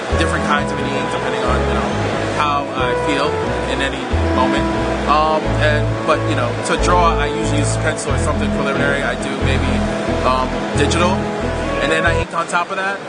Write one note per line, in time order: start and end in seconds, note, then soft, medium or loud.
0.00 0.80 B3 medium
0.00 0.09 B3 soft
0.00 1.01 C#4 medium
0.00 0.10 D#4 soft
0.00 0.10 F#4 soft
0.10 0.25 E2 medium
0.10 0.41 E2 medium
0.10 0.26 B2 medium
0.10 0.26 E3 medium
0.10 0.57 E3 medium
0.10 0.26 G#3 medium
0.10 0.26 B3 medium
0.10 0.26 G#4 medium
0.10 0.34 C#5 loud
0.34 0.46 E3 medium
0.34 0.46 G#3 medium
0.34 1.51 G#3 medium
0.34 0.45 B3 medium
0.34 0.44 G#4 soft
0.34 0.56 C#5 medium
0.45 0.60 E3 soft
0.45 0.60 G#3 soft
0.45 0.60 B3 soft
0.45 0.59 G#4 soft
0.55 0.72 B1 medium
0.55 1.45 E3 medium
0.55 1.24 B4 loud
0.66 0.77 E3 soft
0.66 0.77 G#3 soft
0.66 0.78 B3 soft
0.66 0.77 G#4 soft
0.78 1.23 B1 medium
0.78 0.93 E2 medium
0.78 0.93 B2 medium
0.78 0.93 E3 medium
0.78 0.93 G#3 medium
0.78 0.93 B3 medium
0.78 3.46 B3 medium
0.78 0.93 G#4 medium
1.01 1.12 E3 medium
1.01 1.11 G#3 medium
1.01 1.10 B3 medium
1.01 1.10 G#4 medium
1.11 1.27 E3 soft
1.11 1.26 G#3 soft
1.11 1.26 B3 soft
1.11 1.26 G#4 soft
1.22 1.45 A4 medium
1.33 1.43 E3 soft
1.33 1.43 G#3 soft
1.33 1.44 B3 soft
1.33 1.45 G#4 soft
1.44 1.76 C#2 medium
1.44 1.60 C#3 medium
1.44 1.59 E3 medium
1.44 1.90 E3 medium
1.44 1.60 G#3 medium
1.44 1.60 C#4 medium
1.44 1.60 E4 medium
1.44 1.88 G#4 loud
1.68 1.80 E3 soft
1.68 1.80 G#3 medium
1.68 2.84 G#3 medium
1.68 1.80 C#4 medium
1.68 1.78 E4 medium
1.80 1.94 G#3 soft
1.80 1.94 C#4 soft
1.80 1.93 E4 medium
1.89 2.05 G#1 medium
1.89 2.79 E3 medium
1.89 2.07 G#4 medium
2.00 2.10 G#3 soft
2.00 2.11 C#4 soft
2.00 2.11 E4 soft
2.06 2.14 F#4 medium
2.10 2.56 G#1 medium
2.10 2.26 C#3 medium
2.10 2.26 E3 medium
2.10 2.26 G#3 medium
2.10 2.27 C#4 medium
2.10 5.02 C#4 medium
2.10 2.27 E4 medium
2.10 2.63 E4 medium
2.34 2.46 E3 soft
2.34 2.46 G#3 soft
2.34 2.45 C#4 medium
2.34 2.44 E4 medium
2.46 2.60 G#3 soft
2.46 2.59 C#4 medium
2.46 2.59 E4 soft
2.66 2.77 G#3 soft
2.66 2.77 C#4 soft
2.66 2.77 E4 soft
2.76 3.09 B1 medium
2.76 2.92 B2 medium
2.76 2.92 E3 medium
2.76 3.23 E3 medium
2.76 2.93 B3 medium
2.76 2.93 E4 medium
2.76 2.93 F#4 medium
2.76 3.25 B4 loud
3.00 3.12 E3 medium
3.00 3.50 F#3 medium
3.00 3.11 B3 medium
3.00 3.11 E4 medium
3.00 3.10 F#4 medium
3.11 3.26 B3 soft
3.11 3.26 E4 soft
3.11 3.25 F#4 medium
3.24 3.38 F#2 medium
3.24 3.50 E3 medium
3.24 3.46 A4 medium
3.32 3.42 B3 soft
3.32 3.43 E4 soft
3.32 3.42 F#4 soft
3.42 3.88 B1 medium
3.42 3.58 B2 medium
3.42 3.58 F#3 medium
3.42 3.58 B3 medium
3.42 4.77 B3 medium
3.42 3.59 D#4 medium
3.42 3.58 F#4 medium
3.42 3.89 B4 medium
3.66 3.78 F#3 soft
3.66 3.78 B3 medium
3.66 3.78 D#4 medium
3.66 3.77 F#4 medium
3.78 3.92 B3 soft
3.78 3.92 D#4 medium
3.78 3.91 F#4 soft
4.00 4.09 B3 soft
4.00 4.10 D#4 soft
4.00 4.10 F#4 soft
4.10 4.24 E2 medium
4.10 4.41 E2 medium
4.10 4.24 B2 medium
4.10 4.24 E3 medium
4.10 4.54 E3 medium
4.10 4.25 G#3 medium
4.10 4.25 B3 medium
4.10 4.25 E4 medium
4.10 4.98 E4 loud
4.32 4.43 E3 medium
4.32 4.43 G#3 medium
4.32 5.50 G#3 medium
4.32 4.42 B3 soft
4.32 4.43 E4 medium
4.43 4.58 E3 soft
4.43 4.57 G#3 soft
4.43 4.57 B3 medium
4.43 4.57 E4 soft
4.55 4.70 B1 medium
4.55 5.43 E3 medium
4.65 4.74 E3 soft
4.65 4.74 G#3 soft
4.65 4.74 B3 soft
4.65 4.74 E4 soft
4.74 5.21 B1 medium
4.74 4.90 E2 medium
4.74 4.90 B2 medium
4.74 4.91 E3 medium
4.74 4.90 G#3 medium
4.74 4.90 B3 medium
4.74 7.88 B3 medium
4.74 4.91 E4 medium
4.98 5.09 E3 medium
4.98 5.09 G#3 medium
4.98 5.08 B3 medium
4.98 5.07 E4 medium
5.09 5.24 E3 soft
5.09 5.24 G#3 soft
5.09 5.24 B3 medium
5.09 5.23 E4 medium
5.24 5.92 A4 medium
5.30 5.41 E3 soft
5.30 5.43 G#3 soft
5.30 5.43 B3 soft
5.30 5.42 E4 soft
5.41 5.89 A1 loud
5.41 5.58 A2 medium
5.41 5.58 E3 medium
5.41 5.89 E3 medium
5.41 5.58 A3 medium
5.41 5.58 C#4 medium
5.41 5.58 E4 medium
5.68 7.01 A3 medium
5.89 6.03 E3 medium
5.89 6.77 E3 medium
5.89 6.04 A3 medium
5.89 6.04 C#4 medium
5.89 6.04 E4 medium
5.89 6.36 C#5 loud
6.11 6.55 A1 medium
6.11 6.26 A2 medium
6.11 6.26 E3 medium
6.11 6.26 A3 medium
6.11 7.44 C#4 medium
6.11 6.27 C#4 medium
6.11 6.26 E4 medium
6.56 6.69 E3 medium
6.56 6.70 A3 medium
6.56 6.69 C#4 medium
6.56 6.70 E4 medium
6.56 6.79 B4 medium
6.78 7.20 A1 loud
6.78 6.92 A2 medium
6.78 7.22 E3 medium
6.78 6.92 E3 medium
6.78 6.92 A3 medium
6.78 6.92 C#4 medium
6.78 6.93 E4 medium
6.78 7.88 A4 medium
7.01 8.41 A3 medium
7.22 7.35 E3 medium
7.22 8.09 E3 medium
7.22 7.35 A3 medium
7.22 7.36 C#4 medium
7.22 7.36 E4 medium
7.42 7.85 A1 medium
7.42 7.57 A2 medium
7.42 7.57 E3 medium
7.42 7.57 A3 medium
7.42 7.58 C#4 medium
7.42 10.35 C#4 medium
7.42 7.58 E4 medium
7.87 8.00 E3 medium
7.87 8.00 A3 medium
7.87 8.01 C#4 medium
7.87 8.01 E4 medium
8.07 8.52 E1 loud
8.07 8.23 E2 medium
8.07 8.22 B2 loud
8.07 8.22 E3 loud
8.07 8.54 E3 medium
8.07 8.23 G#3 loud
8.07 8.23 B3 loud
8.07 8.23 E4 loud
8.35 9.64 G#3 medium
8.53 8.66 E3 medium
8.53 9.41 E3 medium
8.53 8.66 G#3 medium
8.53 8.67 B3 medium
8.53 8.67 E4 medium
8.74 9.18 E1 medium
8.74 8.89 E2 medium
8.74 8.89 B2 loud
8.74 8.89 E3 medium
8.74 8.90 G#3 medium
8.74 8.90 B3 loud
8.74 10.08 B3 medium
8.74 8.89 E4 medium
9.18 9.32 E3 medium
9.18 9.33 G#3 medium
9.18 9.33 B3 medium
9.18 9.33 E4 medium
9.40 9.84 E1 loud
9.40 9.55 E2 medium
9.40 9.55 B2 medium
9.40 9.55 E3 loud
9.40 9.85 E3 medium
9.40 9.55 G#3 loud
9.40 9.56 B3 loud
9.40 9.55 E4 loud
9.66 10.98 G#3 medium
9.86 9.99 E3 medium
9.86 10.75 E3 medium
9.86 9.99 G#3 medium
9.86 9.99 B3 medium
9.86 9.99 E4 medium
10.07 10.51 E1 medium
10.07 10.21 E2 medium
10.07 10.22 B2 medium
10.07 10.22 E3 medium
10.07 10.22 G#3 medium
10.07 10.22 B3 loud
10.07 11.41 B3 medium
10.07 10.22 E4 medium
10.52 10.66 E3 medium
10.52 10.66 G#3 medium
10.52 10.66 B3 medium
10.52 10.67 E4 medium
10.52 10.75 B4 medium
10.73 11.18 E1 loud
10.73 10.88 E2 medium
10.73 10.88 B2 medium
10.73 10.89 E3 medium
10.73 11.19 E3 medium
10.73 10.89 G#3 medium
10.73 10.89 B3 medium
10.73 10.89 E4 medium
10.73 10.97 G#4 medium
10.97 12.24 G#3 medium
10.97 11.38 G#4 medium
11.18 11.32 E3 soft
11.18 12.07 E3 medium
11.18 11.33 G#3 medium
11.18 11.33 B3 medium
11.18 11.33 E4 medium
11.40 11.83 E1 medium
11.40 11.55 E2 medium
11.40 11.55 B2 medium
11.40 11.55 E3 medium
11.40 11.56 G#3 medium
11.40 12.24 B3 medium
11.40 11.55 B3 medium
11.40 11.55 E4 medium
11.40 11.67 B4 medium
11.65 12.08 C#5 loud
11.85 11.98 E3 medium
11.85 11.98 G#3 medium
11.85 11.99 B3 medium
11.85 11.99 E4 medium
12.06 12.24 E1 medium
12.06 12.20 E2 medium
12.06 12.20 B2 medium
12.06 12.21 E3 medium
12.06 12.24 E3 medium
12.06 12.20 G#3 medium
12.06 12.21 B3 medium
12.06 12.21 E4 medium
12.06 12.24 B4 loud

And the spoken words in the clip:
different kinds of India ink depending on you know how I feel in any moment. Um, and but you know to draw, I usually use pencil or something preliminary. I do maybe um, digital, and then I ink on top of that.